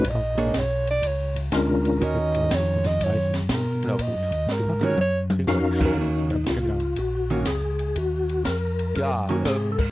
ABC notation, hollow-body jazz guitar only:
X:1
M:4/4
L:1/8
Q:"Swing" 1/4=121
K:Ebm
V:1 name="Hollow-body jazz guitar"
z [B,=DA^c] z6 | [E,DGB]4- [E,DGB] z3 | z3 [E,DGB] z3 [E,DGB] | [E,B,DG] z4 [E,B,DG] z2 |
z4 z [E,B,DG] z2 |]